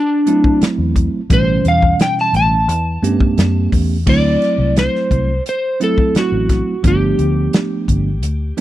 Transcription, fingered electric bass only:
0.61 muted fingered electric bass stroke
0.78 E2
1.30 A1
1.65 E2
2.33 A1
2.68 E2
3.02 G2
3.38 F#2
3.72 E2
4.06 D2
4.58 C2
5.11 C2
6.14 muted fingered electric bass stroke
6.32 A1
6.84 G1
7.19 D2
7.88 G1
8.22 D2

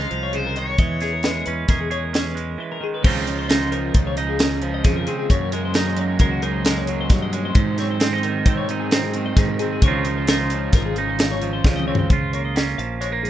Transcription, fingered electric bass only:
0.11 C2
0.79 E2
1.47 E2
1.69 E2
3.04 C#2
3.95 C#2
4.85 F2
5.30 F#2
6.20 C#2
7.10 G2
7.55 G#2
8.46 G#2
9.37 G#2
9.82 C#2
10.73 G#1
11.65 C#2
12.10 C#2
12.79 A#1

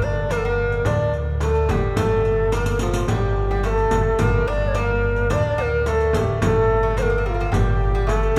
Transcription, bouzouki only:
0.02 D4
0.31 A#3
0.45 A#3
0.86 D4
1.43 A3
1.71 G3
1.98 A3
2.52 A#3
2.82 F3
3.09 G3
3.51 G3
3.65 A3
4.20 A#3
4.48 D4
4.75 A#3
5.30 D4
5.58 A#3
5.88 A3
6.42 A3
6.83 A3
6.97 A#3
7.02 A#3
7.10 A#3
7.18 A#3
7.26 A#3
7.34 A#3
7.41 A#3
7.52 G3
7.95 G3
8.07 A3

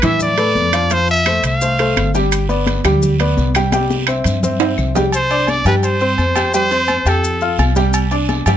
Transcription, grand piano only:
0.03 E3 E4 E5
0.38 A3 A4 B4
0.73 F3 F4 F5
0.91 F3 F4 F5
1.27 A3 A4 C5
1.62 A3 A4 C5
1.79 A3 A4 C5
2.14 G3 G4 G5
2.49 B3 B4 D5
2.85 G3 G4 G5
3.20 B3 B4 D5
3.56 G3 G4 G5
3.73 G3 G4 G5
4.08 C4 C5 E5
4.43 C4 C5 E5
4.61 C4 C5 E5
4.96 G3 G4 G5
5.31 D4 D5 D6
5.67 G3 G4 G5
6.01 C4 C5 C6
6.36 G4 G5 G6
6.54 G3 G4 G5
6.71 C4 C5 C6
7.06 G4 G5 G6
7.42 F4 F5 F6
7.76 G3 G4 G5
8.12 D4 D5 D6
8.47 G3 G4 G5

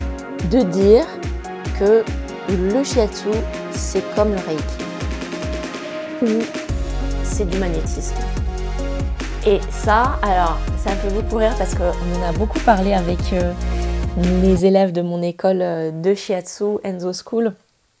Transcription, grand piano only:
Already playing: C#4 C#5
0.29 C#4 C#5
0.60 C#4 C#5
0.81 C#4 C#5
1.13 F4 F5
1.44 F#4 F#5
1.76 F#4 F#5
2.07 C#4 C#5
3.33 D#4 D#5
3.64 D#4 D#5
3.96 D#4 D#5
4.17 D#4 D#5
4.49 D#4 D#5
4.80 D#4 D#5
5.01 D#4 D#5
5.32 D#4 D#5
5.43 D#4 D#5
5.74 D#4 D#5
5.85 D#4 D#5
6.06 D#4 D#5
6.27 D#4 D#5
6.48 D#4 D#5
6.69 C#4 C#5
7.00 C#4 C#5
7.32 C#4 C#5
7.53 C#4 C#5
7.84 F4 F5
8.16 F#4 F#5
8.47 F#4 F#5
8.78 C#4 C#5
10.05 D#4 D#5
10.36 D#4 D#5
10.67 D#4 D#5
10.88 D#4 D#5
11.20 F4 F5
11.51 G#4 G#5
11.83 A#4 A#5
12.14 A#4 A#5
13.40 F4 F5
13.72 F4 F5
14.03 F4 F5
14.24 F4 F5
14.56 G#4 G#5

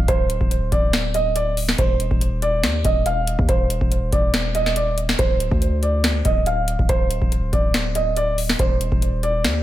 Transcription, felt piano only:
0.08 C5
0.72 D5
1.15 D#5
1.36 D5
1.79 C5
2.42 D5
2.85 D#5
3.06 F5
3.49 C5
4.12 D5
4.55 D#5
4.76 D5
5.19 C5
5.83 D5
6.25 D#5
6.47 F5
6.89 C5
7.53 D5
7.95 D#5
8.17 D5
8.60 C5
9.23 D5

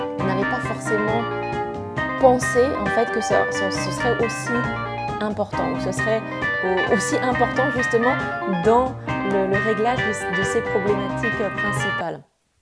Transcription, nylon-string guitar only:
Already playing: G2 B4
0.00 D4
0.20 C3
0.64 G4
0.85 G3 D#4
1.07 A#2 F3 D4 F4 G#4
1.53 G#4
1.75 F3 F4
1.97 C3
2.43 G4
2.64 D#4, muted nylon-string guitar stroke
2.85 G2
3.31 B4
3.54 G3 D4
3.76 muted nylon-string guitar stroke
4.21 G4
4.43 G3 D#4
4.66 A#2
5.10 G#2
5.33 muted nylon-string guitar stroke
5.56 C3
6.00 G4
6.21 G3 D#4
6.44 G2
6.88 B4
7.10 G3 D4
7.32 C3
7.77 D3
7.98 C3
8.21 A#2
8.66 G#2
8.88 A#2
9.09 C3
9.54 G4
9.77 G3, muted nylon-string guitar stroke
10.00 G2
10.44 B4
10.65 G3
10.87 C3
11.34 G4
11.54 G3 D#4
11.77 A#2

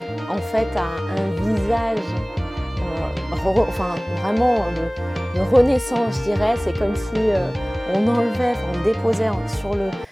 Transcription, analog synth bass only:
0.07 A2
0.37 F2
0.57 C2
0.97 G2
1.18 G2
1.37 A2
1.57 C2
2.08 A2
2.37 F2
2.57 C2
2.97 D2
3.17 C2
3.36 A#1
3.57 A#1
4.07 G2
4.37 D2
4.57 A#1
4.97 F2
5.17 F2
5.36 G2
5.56 D#2
6.06 C3
6.36 G2
6.56 D#2
6.95 A#1
7.16 A#1
7.35 C3
7.55 C2
8.05 A2
8.34 F2
8.55 C2
8.94 G2
9.14 G2
9.33 A2
9.53 G1

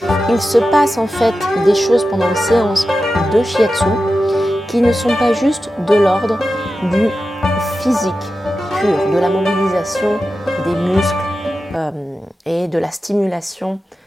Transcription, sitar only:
0.09 G4 A#4
0.19 G4
0.60 D5
1.13 F4
1.40 G4
1.94 D5
2.21 C5
2.34 A#4
2.48 G4
2.89 C5
3.02 A#4
3.15 G4
3.55 C5
3.69 A#4
3.80 G4 D5
4.08 D5
4.34 D5
4.83 C5
5.09 D5
5.35 D5
5.91 D5
6.14 D5
6.41 C5
6.75 A#4
6.93 C5
7.44 D5
7.71 D5
7.96 D5
8.46 D5
8.58 F4
8.71 G4
8.97 D5
9.21 D5
9.45 D5
9.95 C5
10.22 D5
10.47 C5
10.74 D5
10.93 F4
10.98 D5
11.23 D5
11.45 D5

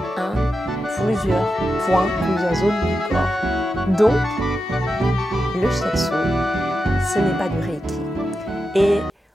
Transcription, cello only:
0.02 E4
0.34 D4
0.96 F#4
1.26 A4
1.54 F#4 G4
1.71 F#4
2.18 E4
2.49 G#4
3.11 F#4
3.42 E4
4.06 D4
4.37 F#4
4.99 G4
5.31 G4
5.62 F#4
5.93 E4
6.54 D4
6.71 E4
6.86 F#4
7.20 E4
7.34 D4
7.50 C#4
7.83 E4
8.79 F#4

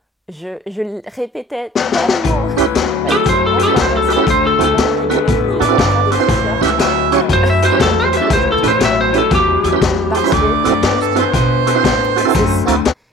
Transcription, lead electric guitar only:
3.12 A4
3.29 C5
3.46 A4
3.63 A4
3.81 C5
3.97 A4
4.13 A4
4.30 C5
4.47 A4
4.64 A4
7.33 C5
7.50 E5
7.65 C5
7.83 A4
8.00 C5
8.17 E5
8.33 C5
8.52 A4
8.68 C5
8.85 E5
9.01 C5
9.18 A4
9.35 G4

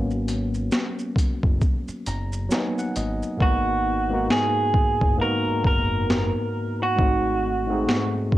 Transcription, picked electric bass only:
Already playing: G#1
1.44 F#1
1.89 muted picked electric bass stroke
2.07 F#1
2.97 G#1
3.41 G#1
5.02 F#1
5.47 muted picked electric bass stroke
5.65 F#1
6.99 G#1

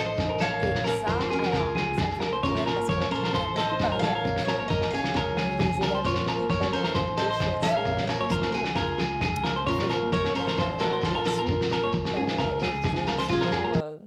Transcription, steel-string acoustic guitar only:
Already playing: C5
0.00 D#5
0.41 C#5 F5
0.87 A#4 C#5
1.09 F4 C5
1.32 F#4 A#4
1.56 F4 G#4
2.45 F4 A#4
2.89 A#4 C#5
3.11 C5
3.15 A4
3.56 D#5
3.60 C5
3.99 F5
4.04 C#5
4.45 C#5
4.50 A#4
4.68 D#5
4.72 A#4
4.91 C#5 F5
5.14 G#4 C#5
6.05 F4 A#4
6.51 A#4 C#5
6.73 A4 C5
7.18 C5 D#5
7.63 C#5 F5
8.07 A#4 C#5
8.30 F4 C5
8.52 F#4 A#4
8.75 F4 G#4
9.68 F4 A#4
10.13 A#4 C#5
10.35 A4 C5
10.80 F#4 A#4
11.05 F4 A4
11.26 F4 A#4
13.32 F4 G#4

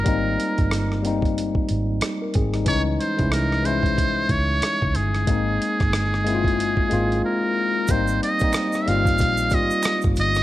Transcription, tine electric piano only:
Already playing: G#3 A#3 C4 D#4 F4
0.04 G3 A#3 C4 D#4
1.03 G3 A#3 C4
1.07 D#4
2.22 A#4
2.35 C4 G#4
2.54 G3 D#4
2.65 E3 G#3 C#4 D#4
3.17 E3 G#3 C#4 E4
3.63 E3 G#3 C#4
3.67 E4
5.27 G#3 A#3 C4 D#4
6.24 G#3 A#3 C4 E4
6.35 F4
6.90 G#3 A#3 C4 F4
7.88 G3 A#3 C4 D#4
8.40 G3 A#3 C4
8.44 D#4
8.86 G3 A#3 C4 F4
9.51 G3 A#3 C4 F4

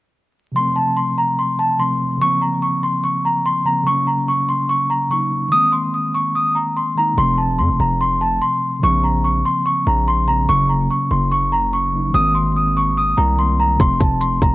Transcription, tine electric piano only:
0.52 C3 F3
0.57 A3 C4
1.78 C3 F3 A3 C4
2.17 C#3 F3
2.23 A#3 C4
3.64 C#3 F3 A#3 C4
3.83 C#3 F#3
3.88 A#3 C#4
5.09 C#3 F#3 A#3 D#4
5.48 D#3 G#3
5.53 A#3 C4
6.95 D#3 G#3 A#3 D#4
7.14 C3 F3
7.19 A3 C4
8.79 C#3 F3
8.85 A#3 C4
10.26 C#3 F3 A#3 C4
10.45 C#3 F#3
10.50 A#3 C#4
11.92 C#3 F#3 A#3 D#4
12.10 D#3 G#3
12.16 A#3 C4
13.37 D#3 G#3 A#3 C4
13.76 C3 F3
13.81 A3 C4

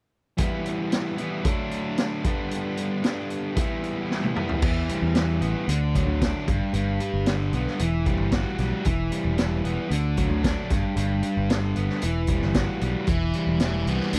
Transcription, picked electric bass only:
4.62 E2
5.02 E2
5.41 A1
5.68 D2
6.07 D2
6.48 G1
6.73 G1
7.14 G1
7.53 B1
7.80 E1
8.19 G1
8.59 B1
8.86 E1
9.25 E1
9.64 E1
9.91 D2
10.30 D2
10.71 G1
10.96 G1
11.37 G1
11.77 G1
12.03 E1
12.43 G1
12.82 B1
13.08 E1
13.47 E1
13.87 C2
14.13 D2

